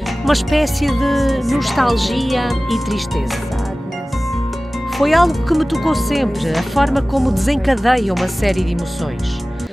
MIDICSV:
0, 0, Header, 1, 8, 480
1, 0, Start_track
1, 0, Key_signature, -5, "minor"
1, 0, Tempo, 405405
1, 1044, Time_signature, 4, 2, 24, 8
1, 11448, End_track
2, 0, Start_track
2, 0, Title_t, "Synth pluck"
2, 0, Program_c, 0, 84
2, 84, Note_on_c, 0, 77, 80
2, 535, Note_off_c, 0, 77, 0
2, 564, Note_on_c, 0, 77, 91
2, 792, Note_off_c, 0, 77, 0
2, 805, Note_on_c, 0, 78, 73
2, 1032, Note_off_c, 0, 78, 0
2, 1047, Note_on_c, 0, 85, 100
2, 1496, Note_off_c, 0, 85, 0
2, 2004, Note_on_c, 0, 82, 85
2, 2232, Note_off_c, 0, 82, 0
2, 2244, Note_on_c, 0, 81, 84
2, 2472, Note_off_c, 0, 81, 0
2, 2480, Note_on_c, 0, 82, 81
2, 2709, Note_off_c, 0, 82, 0
2, 2726, Note_on_c, 0, 85, 82
2, 2953, Note_off_c, 0, 85, 0
2, 2962, Note_on_c, 0, 84, 110
2, 3639, Note_off_c, 0, 84, 0
2, 3684, Note_on_c, 0, 82, 80
2, 3912, Note_off_c, 0, 82, 0
2, 3923, Note_on_c, 0, 73, 91
2, 4600, Note_off_c, 0, 73, 0
2, 4641, Note_on_c, 0, 77, 84
2, 4870, Note_off_c, 0, 77, 0
2, 11448, End_track
3, 0, Start_track
3, 0, Title_t, "Harp"
3, 0, Program_c, 1, 46
3, 0, Note_on_c, 1, 57, 70
3, 0, Note_on_c, 1, 60, 82
3, 0, Note_on_c, 1, 69, 81
3, 0, Note_on_c, 1, 72, 94
3, 323, Note_on_c, 1, 70, 76
3, 332, Note_on_c, 1, 58, 59
3, 394, Note_off_c, 1, 57, 0
3, 394, Note_off_c, 1, 69, 0
3, 1039, Note_off_c, 1, 72, 0
3, 1043, Note_on_c, 1, 72, 109
3, 1048, Note_off_c, 1, 60, 0
3, 1053, Note_on_c, 1, 60, 83
3, 1278, Note_off_c, 1, 70, 0
3, 1283, Note_on_c, 1, 70, 87
3, 1288, Note_off_c, 1, 58, 0
3, 1292, Note_on_c, 1, 58, 68
3, 1523, Note_on_c, 1, 73, 86
3, 1533, Note_on_c, 1, 61, 70
3, 1594, Note_off_c, 1, 60, 0
3, 1594, Note_off_c, 1, 72, 0
3, 1763, Note_on_c, 1, 72, 83
3, 1773, Note_on_c, 1, 60, 70
3, 1834, Note_off_c, 1, 61, 0
3, 1834, Note_off_c, 1, 73, 0
3, 2124, Note_off_c, 1, 70, 0
3, 2129, Note_on_c, 1, 70, 75
3, 2135, Note_off_c, 1, 58, 0
3, 2139, Note_on_c, 1, 58, 61
3, 2371, Note_on_c, 1, 69, 84
3, 2381, Note_on_c, 1, 57, 59
3, 2442, Note_off_c, 1, 58, 0
3, 2442, Note_off_c, 1, 70, 0
3, 2483, Note_on_c, 1, 70, 80
3, 2492, Note_on_c, 1, 58, 69
3, 2554, Note_off_c, 1, 57, 0
3, 2554, Note_off_c, 1, 69, 0
3, 2959, Note_off_c, 1, 72, 0
3, 2963, Note_on_c, 1, 72, 95
3, 2968, Note_off_c, 1, 60, 0
3, 2973, Note_on_c, 1, 60, 80
3, 3197, Note_off_c, 1, 70, 0
3, 3201, Note_on_c, 1, 70, 84
3, 3206, Note_off_c, 1, 58, 0
3, 3211, Note_on_c, 1, 58, 67
3, 3683, Note_on_c, 1, 69, 83
3, 3692, Note_on_c, 1, 57, 61
3, 3754, Note_off_c, 1, 58, 0
3, 3754, Note_off_c, 1, 70, 0
3, 4163, Note_on_c, 1, 70, 80
3, 4173, Note_on_c, 1, 58, 58
3, 4234, Note_off_c, 1, 57, 0
3, 4234, Note_off_c, 1, 69, 0
3, 4878, Note_off_c, 1, 72, 0
3, 4883, Note_on_c, 1, 72, 102
3, 4888, Note_off_c, 1, 60, 0
3, 4892, Note_on_c, 1, 60, 75
3, 5119, Note_off_c, 1, 70, 0
3, 5124, Note_on_c, 1, 70, 84
3, 5129, Note_off_c, 1, 58, 0
3, 5134, Note_on_c, 1, 58, 61
3, 5365, Note_on_c, 1, 73, 85
3, 5374, Note_on_c, 1, 61, 67
3, 5436, Note_off_c, 1, 60, 0
3, 5436, Note_off_c, 1, 72, 0
3, 5604, Note_on_c, 1, 72, 85
3, 5614, Note_on_c, 1, 60, 70
3, 5676, Note_off_c, 1, 61, 0
3, 5676, Note_off_c, 1, 73, 0
3, 5965, Note_off_c, 1, 70, 0
3, 5970, Note_on_c, 1, 70, 71
3, 5975, Note_off_c, 1, 58, 0
3, 5979, Note_on_c, 1, 58, 58
3, 6212, Note_on_c, 1, 69, 74
3, 6221, Note_on_c, 1, 57, 62
3, 6283, Note_off_c, 1, 58, 0
3, 6283, Note_off_c, 1, 70, 0
3, 6324, Note_on_c, 1, 70, 80
3, 6334, Note_on_c, 1, 58, 58
3, 6395, Note_off_c, 1, 57, 0
3, 6395, Note_off_c, 1, 69, 0
3, 6798, Note_off_c, 1, 72, 0
3, 6803, Note_on_c, 1, 72, 93
3, 6807, Note_off_c, 1, 60, 0
3, 6812, Note_on_c, 1, 60, 79
3, 7039, Note_off_c, 1, 70, 0
3, 7044, Note_on_c, 1, 70, 77
3, 7048, Note_off_c, 1, 58, 0
3, 7053, Note_on_c, 1, 58, 63
3, 7524, Note_on_c, 1, 69, 77
3, 7534, Note_on_c, 1, 57, 65
3, 7595, Note_off_c, 1, 58, 0
3, 7595, Note_off_c, 1, 70, 0
3, 8003, Note_on_c, 1, 70, 79
3, 8012, Note_on_c, 1, 58, 56
3, 8074, Note_off_c, 1, 57, 0
3, 8074, Note_off_c, 1, 69, 0
3, 9146, Note_off_c, 1, 72, 0
3, 10364, Note_off_c, 1, 60, 0
3, 10514, Note_off_c, 1, 70, 0
3, 11448, Note_off_c, 1, 58, 0
3, 11448, End_track
4, 0, Start_track
4, 0, Title_t, "String section"
4, 0, Program_c, 2, 48
4, 0, Note_on_c, 2, 46, 85
4, 0, Note_on_c, 2, 49, 77
4, 0, Note_on_c, 2, 53, 74
4, 996, Note_off_c, 2, 46, 0
4, 1043, Note_on_c, 2, 46, 84
4, 4836, Note_off_c, 2, 49, 0
4, 4836, Note_off_c, 2, 53, 0
4, 4845, Note_off_c, 2, 46, 0
4, 4884, Note_on_c, 2, 46, 82
4, 4884, Note_on_c, 2, 49, 76
4, 4884, Note_on_c, 2, 53, 68
4, 8685, Note_off_c, 2, 46, 0
4, 8685, Note_off_c, 2, 49, 0
4, 8685, Note_off_c, 2, 53, 0
4, 8723, Note_on_c, 2, 46, 85
4, 8723, Note_on_c, 2, 53, 71
4, 8724, Note_on_c, 2, 49, 76
4, 11448, Note_off_c, 2, 46, 0
4, 11448, Note_off_c, 2, 49, 0
4, 11448, Note_off_c, 2, 53, 0
4, 11448, End_track
5, 0, Start_track
5, 0, Title_t, "Grand piano"
5, 0, Program_c, 3, 0
5, 0, Control_c, 3, 64, 127
5, 0, Note_on_c, 3, 46, 71
5, 0, Note_on_c, 3, 49, 88
5, 0, Note_on_c, 3, 61, 92
5, 83, Note_off_c, 3, 46, 0
5, 83, Note_on_c, 3, 46, 93
5, 324, Note_off_c, 3, 49, 0
5, 324, Note_on_c, 3, 49, 82
5, 546, Note_off_c, 3, 46, 0
5, 564, Note_on_c, 3, 46, 83
5, 803, Note_off_c, 3, 61, 0
5, 803, Note_on_c, 3, 61, 86
5, 1025, Note_off_c, 3, 46, 0
5, 1043, Note_on_c, 3, 46, 95
5, 1044, Note_off_c, 3, 49, 0
5, 1044, Note_off_c, 3, 61, 0
5, 1058, Control_c, 3, 64, 0
5, 1265, Control_c, 3, 64, 127
5, 1745, Note_off_c, 3, 46, 0
5, 1763, Note_on_c, 3, 46, 80
5, 1985, Note_off_c, 3, 46, 0
5, 2003, Note_on_c, 3, 46, 92
5, 2243, Note_on_c, 3, 49, 84
5, 2465, Note_off_c, 3, 46, 0
5, 2483, Note_on_c, 3, 46, 83
5, 2723, Note_on_c, 3, 61, 92
5, 2946, Note_off_c, 3, 46, 0
5, 2964, Note_on_c, 3, 46, 96
5, 3443, Note_off_c, 3, 49, 0
5, 3666, Note_off_c, 3, 46, 0
5, 3684, Note_on_c, 3, 46, 83
5, 3906, Note_off_c, 3, 46, 0
5, 3923, Note_off_c, 3, 61, 0
5, 3924, Note_on_c, 3, 46, 94
5, 4164, Note_on_c, 3, 49, 86
5, 4387, Note_off_c, 3, 46, 0
5, 4404, Note_on_c, 3, 46, 85
5, 4644, Note_on_c, 3, 61, 89
5, 4866, Note_off_c, 3, 46, 0
5, 4884, Note_off_c, 3, 49, 0
5, 4884, Note_off_c, 3, 61, 0
5, 4884, Note_on_c, 3, 46, 96
5, 4900, Control_c, 3, 64, 0
5, 5126, Control_c, 3, 64, 127
5, 5586, Note_off_c, 3, 46, 0
5, 5604, Note_on_c, 3, 46, 79
5, 5826, Note_off_c, 3, 46, 0
5, 5843, Note_on_c, 3, 46, 92
5, 6084, Note_on_c, 3, 49, 84
5, 6305, Note_off_c, 3, 46, 0
5, 6323, Note_on_c, 3, 46, 82
5, 6562, Note_on_c, 3, 61, 91
5, 6785, Note_off_c, 3, 46, 0
5, 6803, Note_on_c, 3, 46, 89
5, 7284, Note_off_c, 3, 49, 0
5, 7506, Note_off_c, 3, 46, 0
5, 7523, Note_on_c, 3, 46, 72
5, 7745, Note_off_c, 3, 46, 0
5, 7762, Note_on_c, 3, 46, 91
5, 7763, Note_off_c, 3, 61, 0
5, 8003, Note_on_c, 3, 49, 78
5, 8225, Note_off_c, 3, 46, 0
5, 8243, Note_on_c, 3, 46, 83
5, 8483, Note_on_c, 3, 61, 79
5, 8706, Note_off_c, 3, 46, 0
5, 8723, Note_off_c, 3, 49, 0
5, 8723, Note_off_c, 3, 61, 0
5, 8724, Note_on_c, 3, 46, 94
5, 8739, Control_c, 3, 64, 0
5, 8976, Control_c, 3, 64, 127
5, 9426, Note_off_c, 3, 46, 0
5, 9444, Note_on_c, 3, 46, 79
5, 9666, Note_off_c, 3, 46, 0
5, 9684, Note_on_c, 3, 46, 86
5, 9923, Note_on_c, 3, 49, 85
5, 10146, Note_off_c, 3, 46, 0
5, 10164, Note_on_c, 3, 46, 82
5, 10404, Note_on_c, 3, 61, 88
5, 10626, Note_off_c, 3, 46, 0
5, 10644, Note_on_c, 3, 46, 96
5, 11123, Note_off_c, 3, 49, 0
5, 11346, Note_off_c, 3, 46, 0
5, 11364, Note_on_c, 3, 46, 84
5, 11448, Note_off_c, 3, 46, 0
5, 11448, Note_off_c, 3, 61, 0
5, 11448, End_track
6, 0, Start_track
6, 0, Title_t, "String section"
6, 0, Program_c, 4, 48
6, 1043, Note_on_c, 4, 53, 89
6, 1044, Note_on_c, 4, 37, 78
6, 1044, Note_on_c, 4, 46, 83
6, 1152, Note_off_c, 4, 37, 0
6, 1152, Note_off_c, 4, 46, 0
6, 1152, Note_off_c, 4, 53, 0
6, 1763, Note_on_c, 4, 37, 97
6, 1764, Note_on_c, 4, 46, 93
6, 1764, Note_on_c, 4, 53, 115
6, 2220, Note_off_c, 4, 37, 0
6, 2220, Note_off_c, 4, 46, 0
6, 2220, Note_off_c, 4, 53, 0
6, 11448, End_track
7, 0, Start_track
7, 0, Title_t, "808-style bass"
7, 0, Program_c, 5, 38
7, 0, Note_on_c, 5, 34, 101
7, 305, Note_off_c, 5, 34, 0
7, 324, Note_on_c, 5, 34, 109
7, 554, Note_off_c, 5, 34, 0
7, 562, Note_on_c, 5, 34, 108
7, 793, Note_off_c, 5, 34, 0
7, 804, Note_on_c, 5, 41, 105
7, 1034, Note_off_c, 5, 41, 0
7, 1043, Note_on_c, 5, 34, 110
7, 1283, Note_on_c, 5, 36, 102
7, 1301, Note_off_c, 5, 34, 0
7, 1404, Note_off_c, 5, 36, 0
7, 1411, Note_on_c, 5, 34, 107
7, 2003, Note_on_c, 5, 37, 101
7, 2021, Note_off_c, 5, 34, 0
7, 2232, Note_off_c, 5, 37, 0
7, 2244, Note_on_c, 5, 34, 100
7, 2935, Note_off_c, 5, 34, 0
7, 2964, Note_on_c, 5, 34, 113
7, 3655, Note_off_c, 5, 34, 0
7, 3684, Note_on_c, 5, 34, 101
7, 4145, Note_off_c, 5, 34, 0
7, 4164, Note_on_c, 5, 34, 109
7, 4404, Note_off_c, 5, 34, 0
7, 4884, Note_on_c, 5, 34, 115
7, 5114, Note_off_c, 5, 34, 0
7, 5125, Note_on_c, 5, 34, 105
7, 6046, Note_off_c, 5, 34, 0
7, 6084, Note_on_c, 5, 34, 106
7, 6315, Note_off_c, 5, 34, 0
7, 6323, Note_on_c, 5, 34, 102
7, 7014, Note_off_c, 5, 34, 0
7, 7044, Note_on_c, 5, 34, 99
7, 7966, Note_off_c, 5, 34, 0
7, 8004, Note_on_c, 5, 34, 99
7, 8234, Note_off_c, 5, 34, 0
7, 8242, Note_on_c, 5, 34, 100
7, 8473, Note_off_c, 5, 34, 0
7, 8484, Note_on_c, 5, 41, 101
7, 8714, Note_off_c, 5, 41, 0
7, 8724, Note_on_c, 5, 34, 113
7, 8954, Note_off_c, 5, 34, 0
7, 8965, Note_on_c, 5, 34, 106
7, 9886, Note_off_c, 5, 34, 0
7, 9924, Note_on_c, 5, 34, 103
7, 10154, Note_off_c, 5, 34, 0
7, 10163, Note_on_c, 5, 34, 100
7, 10855, Note_off_c, 5, 34, 0
7, 10885, Note_on_c, 5, 34, 102
7, 11364, Note_on_c, 5, 41, 95
7, 11382, Note_off_c, 5, 34, 0
7, 11448, Note_off_c, 5, 41, 0
7, 11448, End_track
8, 0, Start_track
8, 0, Title_t, "Drums"
8, 83, Note_on_c, 9, 39, 118
8, 84, Note_on_c, 9, 42, 87
8, 202, Note_off_c, 9, 39, 0
8, 203, Note_off_c, 9, 42, 0
8, 324, Note_on_c, 9, 36, 102
8, 324, Note_on_c, 9, 42, 76
8, 442, Note_off_c, 9, 36, 0
8, 443, Note_off_c, 9, 42, 0
8, 562, Note_on_c, 9, 36, 93
8, 563, Note_on_c, 9, 42, 66
8, 681, Note_off_c, 9, 36, 0
8, 682, Note_off_c, 9, 42, 0
8, 804, Note_on_c, 9, 36, 97
8, 922, Note_off_c, 9, 36, 0
8, 1043, Note_on_c, 9, 36, 106
8, 1043, Note_on_c, 9, 42, 81
8, 1161, Note_off_c, 9, 42, 0
8, 1162, Note_off_c, 9, 36, 0
8, 1411, Note_on_c, 9, 36, 100
8, 1525, Note_on_c, 9, 42, 92
8, 1529, Note_off_c, 9, 36, 0
8, 1643, Note_off_c, 9, 42, 0
8, 1761, Note_on_c, 9, 42, 80
8, 1880, Note_off_c, 9, 42, 0
8, 2003, Note_on_c, 9, 39, 117
8, 2004, Note_on_c, 9, 42, 89
8, 2121, Note_off_c, 9, 39, 0
8, 2122, Note_off_c, 9, 42, 0
8, 2244, Note_on_c, 9, 36, 101
8, 2244, Note_on_c, 9, 42, 82
8, 2362, Note_off_c, 9, 36, 0
8, 2362, Note_off_c, 9, 42, 0
8, 2483, Note_on_c, 9, 42, 42
8, 2601, Note_off_c, 9, 42, 0
8, 2610, Note_on_c, 9, 42, 71
8, 2724, Note_off_c, 9, 42, 0
8, 2724, Note_on_c, 9, 42, 85
8, 2842, Note_off_c, 9, 42, 0
8, 2963, Note_on_c, 9, 42, 82
8, 2964, Note_on_c, 9, 36, 102
8, 3082, Note_off_c, 9, 36, 0
8, 3082, Note_off_c, 9, 42, 0
8, 3204, Note_on_c, 9, 42, 39
8, 3205, Note_on_c, 9, 46, 72
8, 3322, Note_off_c, 9, 42, 0
8, 3324, Note_off_c, 9, 46, 0
8, 3331, Note_on_c, 9, 42, 69
8, 3444, Note_on_c, 9, 37, 70
8, 3446, Note_off_c, 9, 42, 0
8, 3446, Note_on_c, 9, 42, 91
8, 3563, Note_off_c, 9, 37, 0
8, 3564, Note_off_c, 9, 42, 0
8, 3682, Note_on_c, 9, 42, 90
8, 3684, Note_on_c, 9, 36, 90
8, 3801, Note_off_c, 9, 42, 0
8, 3802, Note_off_c, 9, 36, 0
8, 3924, Note_on_c, 9, 39, 120
8, 3925, Note_on_c, 9, 42, 87
8, 4042, Note_off_c, 9, 39, 0
8, 4043, Note_off_c, 9, 42, 0
8, 4051, Note_on_c, 9, 37, 92
8, 4164, Note_on_c, 9, 36, 105
8, 4164, Note_on_c, 9, 42, 70
8, 4169, Note_off_c, 9, 37, 0
8, 4244, Note_off_c, 9, 42, 0
8, 4244, Note_on_c, 9, 42, 66
8, 4283, Note_off_c, 9, 36, 0
8, 4324, Note_off_c, 9, 42, 0
8, 4324, Note_on_c, 9, 42, 66
8, 4442, Note_off_c, 9, 42, 0
8, 4883, Note_on_c, 9, 42, 77
8, 4884, Note_on_c, 9, 36, 102
8, 5002, Note_off_c, 9, 36, 0
8, 5002, Note_off_c, 9, 42, 0
8, 5125, Note_on_c, 9, 36, 90
8, 5243, Note_off_c, 9, 36, 0
8, 5364, Note_on_c, 9, 37, 67
8, 5366, Note_on_c, 9, 42, 88
8, 5483, Note_off_c, 9, 37, 0
8, 5484, Note_off_c, 9, 42, 0
8, 5602, Note_on_c, 9, 42, 80
8, 5721, Note_off_c, 9, 42, 0
8, 5844, Note_on_c, 9, 39, 119
8, 5845, Note_on_c, 9, 42, 89
8, 5962, Note_off_c, 9, 39, 0
8, 5963, Note_off_c, 9, 42, 0
8, 5971, Note_on_c, 9, 37, 86
8, 6084, Note_on_c, 9, 36, 97
8, 6084, Note_on_c, 9, 42, 48
8, 6089, Note_off_c, 9, 37, 0
8, 6147, Note_off_c, 9, 42, 0
8, 6147, Note_on_c, 9, 42, 58
8, 6203, Note_off_c, 9, 36, 0
8, 6211, Note_off_c, 9, 42, 0
8, 6211, Note_on_c, 9, 42, 69
8, 6267, Note_off_c, 9, 42, 0
8, 6267, Note_on_c, 9, 42, 80
8, 6323, Note_on_c, 9, 36, 90
8, 6324, Note_off_c, 9, 42, 0
8, 6324, Note_on_c, 9, 42, 67
8, 6441, Note_off_c, 9, 36, 0
8, 6443, Note_off_c, 9, 42, 0
8, 6564, Note_on_c, 9, 42, 82
8, 6682, Note_off_c, 9, 42, 0
8, 6803, Note_on_c, 9, 42, 77
8, 6921, Note_off_c, 9, 42, 0
8, 7044, Note_on_c, 9, 36, 88
8, 7045, Note_on_c, 9, 42, 63
8, 7163, Note_off_c, 9, 36, 0
8, 7163, Note_off_c, 9, 42, 0
8, 7284, Note_on_c, 9, 37, 65
8, 7285, Note_on_c, 9, 42, 84
8, 7402, Note_off_c, 9, 37, 0
8, 7403, Note_off_c, 9, 42, 0
8, 7521, Note_on_c, 9, 46, 60
8, 7640, Note_off_c, 9, 46, 0
8, 7763, Note_on_c, 9, 39, 117
8, 7764, Note_on_c, 9, 42, 87
8, 7881, Note_off_c, 9, 39, 0
8, 7882, Note_off_c, 9, 42, 0
8, 7890, Note_on_c, 9, 37, 85
8, 8003, Note_on_c, 9, 42, 65
8, 8004, Note_on_c, 9, 36, 100
8, 8008, Note_off_c, 9, 37, 0
8, 8122, Note_off_c, 9, 36, 0
8, 8122, Note_off_c, 9, 42, 0
8, 8131, Note_on_c, 9, 42, 65
8, 8243, Note_on_c, 9, 36, 90
8, 8244, Note_off_c, 9, 42, 0
8, 8244, Note_on_c, 9, 42, 64
8, 8361, Note_off_c, 9, 36, 0
8, 8362, Note_off_c, 9, 42, 0
8, 8484, Note_on_c, 9, 36, 95
8, 8484, Note_on_c, 9, 46, 60
8, 8602, Note_off_c, 9, 36, 0
8, 8602, Note_off_c, 9, 46, 0
8, 8611, Note_on_c, 9, 36, 106
8, 8723, Note_on_c, 9, 42, 77
8, 8724, Note_off_c, 9, 36, 0
8, 8724, Note_on_c, 9, 36, 101
8, 8841, Note_off_c, 9, 42, 0
8, 8842, Note_off_c, 9, 36, 0
8, 8964, Note_on_c, 9, 36, 90
8, 9083, Note_off_c, 9, 36, 0
8, 9204, Note_on_c, 9, 37, 66
8, 9205, Note_on_c, 9, 42, 88
8, 9323, Note_off_c, 9, 37, 0
8, 9324, Note_off_c, 9, 42, 0
8, 9442, Note_on_c, 9, 42, 80
8, 9561, Note_off_c, 9, 42, 0
8, 9683, Note_on_c, 9, 39, 112
8, 9685, Note_on_c, 9, 42, 90
8, 9802, Note_off_c, 9, 39, 0
8, 9803, Note_off_c, 9, 42, 0
8, 9811, Note_on_c, 9, 37, 91
8, 9924, Note_on_c, 9, 36, 103
8, 9924, Note_on_c, 9, 42, 48
8, 9929, Note_off_c, 9, 37, 0
8, 9987, Note_off_c, 9, 42, 0
8, 9987, Note_on_c, 9, 42, 59
8, 10043, Note_off_c, 9, 36, 0
8, 10051, Note_off_c, 9, 42, 0
8, 10051, Note_on_c, 9, 42, 70
8, 10107, Note_off_c, 9, 42, 0
8, 10107, Note_on_c, 9, 42, 81
8, 10163, Note_on_c, 9, 36, 89
8, 10164, Note_off_c, 9, 42, 0
8, 10164, Note_on_c, 9, 42, 64
8, 10281, Note_off_c, 9, 36, 0
8, 10282, Note_off_c, 9, 42, 0
8, 10404, Note_on_c, 9, 42, 80
8, 10522, Note_off_c, 9, 42, 0
8, 10643, Note_on_c, 9, 42, 79
8, 10762, Note_off_c, 9, 42, 0
8, 10885, Note_on_c, 9, 36, 86
8, 10885, Note_on_c, 9, 42, 65
8, 11003, Note_off_c, 9, 36, 0
8, 11004, Note_off_c, 9, 42, 0
8, 11126, Note_on_c, 9, 42, 88
8, 11244, Note_off_c, 9, 42, 0
8, 11362, Note_on_c, 9, 42, 86
8, 11448, Note_off_c, 9, 42, 0
8, 11448, End_track
0, 0, End_of_file